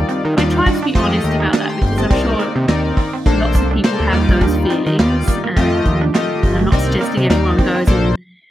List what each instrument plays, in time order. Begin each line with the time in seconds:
Already playing: analog synth pad D#3 G3 F4, analog polysynth G3 D#4 F4 D5
0.09 clean electric guitar C4, closed hi-hat
0.25 analog synth bass D#3, muted clean electric guitar stroke
0.37 analog synth bass D#2, analog polysynth G3 D#4 F4 D5, muted clean electric guitar stroke, snare, clap, closed hi-hat
0.66 clean electric guitar D4, kick, open hi-hat
0.83 clean electric guitar D4
0.95 analog synth bass F2, analog synth pad D#3 A3 G4, analog polysynth A3 F4 G4 D#5, clean electric guitar C4, kick, closed hi-hat
1.11 muted clean electric guitar stroke
1.24 analog synth bass D#2, closed hi-hat
1.40 clean electric guitar D#4
1.53 clean electric guitar D4, analog polysynth A5 D#6, snare, clap, closed hi-hat
1.69 analog polysynth G5 C6
1.82 analog synth bass G1, muted clean electric guitar stroke, kick, open hi-hat
1.98 clean electric guitar C4, analog polysynth D#5 A5, closed hi-hat
2.10 analog synth bass C2, analog synth pad D#3 A#3 D#4, analog polysynth C4 D#4 A#4 D5, clean electric guitar C4, kick, closed hi-hat
2.39 clean electric guitar A#3, closed hi-hat
2.56 analog synth bass C3, muted clean electric guitar stroke
2.68 analog synth bass D#2, analog polysynth C4 D#4 A#4 D5, muted clean electric guitar stroke, snare, clap, closed hi-hat
2.97 clean electric guitar C4, kick, open hi-hat
3.13 clean electric guitar C4
3.26 analog synth bass A#1, analog synth pad C3 D4 A4, analog polysynth A#3 D4 A4 C5, muted clean electric guitar stroke, kick, closed hi-hat
3.55 analog synth bass C2, clean electric guitar D4, kick, closed hi-hat
3.71 clean electric guitar D4
3.84 analog polysynth A#3 D4 A4 C5, snare, clap, closed hi-hat
4.00 analog synth bass D2
4.12 analog synth bass D#2, analog synth pad D#3 G3 F4, analog polysynth G3 D#4 F4 D5, clean electric guitar A#3, open hi-hat
4.29 analog synth bass A#1, kick
4.41 analog synth bass D#2, clean electric guitar D4, kick, closed hi-hat
4.70 clean electric guitar C4, closed hi-hat
4.86 analog synth bass D#3, muted clean electric guitar stroke, closed hi-hat
4.99 analog synth bass D#2, analog polysynth G3 D#4 F4 D5, muted clean electric guitar stroke, snare, clap, closed hi-hat
5.28 clean electric guitar A#3, kick, closed hi-hat
5.44 clean electric guitar A#3
5.56 analog synth bass F2, analog synth pad D#3 A3 G4, analog polysynth A3 F4 G4 D#5, clean electric guitar C4, kick, closed hi-hat
5.73 muted clean electric guitar stroke
5.85 analog synth bass D#2, kick, closed hi-hat
6.01 clean electric guitar D4
6.14 analog polysynth A3 F4 G4 D#5, clean electric guitar C4, snare, clap, closed hi-hat
6.43 analog synth bass G1, muted clean electric guitar stroke, kick, open hi-hat
6.59 clean electric guitar A3
6.72 analog synth bass C2, analog synth pad D#3 A#3 D#4, clean electric guitar C4, analog polysynth C4 D#4 A#4 D5, kick, closed hi-hat
7.01 clean electric guitar A#3, closed hi-hat
7.17 analog synth bass C3, muted clean electric guitar stroke, closed hi-hat
7.30 analog synth bass D#2, analog polysynth C4 D#4 A#4 D5, muted clean electric guitar stroke, snare, clap, closed hi-hat
7.58 clean electric guitar C4, kick, open hi-hat
7.75 clean electric guitar C4
7.87 analog synth bass A#1, analog synth pad C3 D4 A4, analog polysynth A#3 D4 A4 C5, muted clean electric guitar stroke, kick, closed hi-hat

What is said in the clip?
I try to be honest about that because I'm sure lots of people have those feelings. Um, and I'm not suggesting everyone goes and